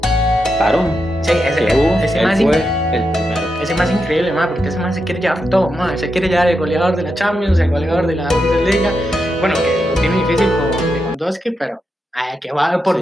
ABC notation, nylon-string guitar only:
X:1
M:9/8
L:1/8
Q:3/8=48
K:E
V:1 name="Nylon-string guitar"
A, [EAc] E, [EAc] A, [EAc] E, [EAc] [EAc] | B, [FBf] F, [FBf] B, [FBf] F, [FBd] [FBd] | E, [EGB] B,, [EGB] E, [EGB] B,, [EB] [EGB] |]